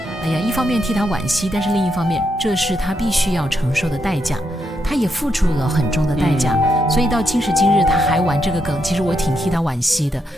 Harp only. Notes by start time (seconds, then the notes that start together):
Already playing: A1 C4 F4 A4
0.04 B1 B3 F#4
1.55 D#5 F#5 A5
2.01 G5
2.47 F#5
2.93 E2 G4 B4 E5
3.16 B2 C5
3.36 B3 D5
3.60 E4
3.78 G4 C5
4.01 E4
4.20 E2 B4
4.42 E3
4.61 A3 E4 A4 C5
4.84 E4
5.05 A3
5.25 E4
5.43 D#2 D#4 F#4 B4
5.65 D#3
5.82 A3 D#5
6.04 B3
6.21 F#4 E5
6.43 B3 G5
6.62 A3 D#5 F#5 B5
6.85 D#3
7.02 B3 A5
7.26 F#4
7.43 B3 G5
7.66 D#3
7.85 E2 F#5
8.06 B2 D5
8.25 G3 E5
8.48 B3
8.66 E4 D5
8.90 G4
9.08 A1 G4 A4 C5
9.32 E2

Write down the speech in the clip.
哎呀，一方面替他惋惜，但是另一方面，这是他必须要承受的代价，他也付出了很重的代价。所以到今时今日，他还玩这个梗，其实我挺替他惋惜的。